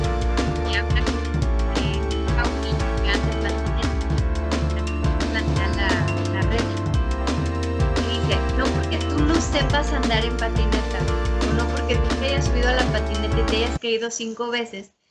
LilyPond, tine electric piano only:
\new Staff \with { instrumentName = "Tine electric piano" } { \time 4/4 \key d \minor \tempo 4 = 174 <bes d' f' a' d''>8. <bes d' f' f'' a''>4.~ <bes d' f' f'' a''>16 <bes d' f' d'' a''>4. | <a cis' e' g' cis''>8. <a cis' e' g' e''>4.~ <a cis' e' g' e''>16 <a cis' e' g' cis''>4. | <a cis' e' g' cis''>8. <a cis' e' g' e''>4.~ <a cis' e' g' e''>16 <a cis' e' g' cis''>4. | <a d' e' f' c''>8. <f a d' d'' e''>4.~ <f a d' d'' e''>16 <a d' e' f' c''>4. |
<a d' e' f' c''>8. <f a d' e' d''>4.~ <f a d' e' d''>16 <f a d' c'' e''>4. | <bes c' e' g' c''>8. <bes c' e' g' d''>4.~ <bes c' e' g' d''>16 <bes c' e' g' c''>4. | <bes c' e' g' c''>8. <bes c' e' g' d''>4.~ <bes c' e' g' d''>16 <bes c' e' g' c''>4 <bes c' e' g' c''>8 | <bes d' f' a' d''>8. <bes d' f' a' f''>4.~ <bes d' f' a' f''>16 <bes d' f' d'' a''>4. |
<bes d' f' a' d''>8. <bes d' f' f'' a''>4.~ <bes d' f' f'' a''>16 <bes d' f' d'' a''>4. | <a cis' e' g' cis''>8. <a cis' e' g' e''>4.~ <a cis' e' g' e''>16 <a cis' e' g' cis''>4. | }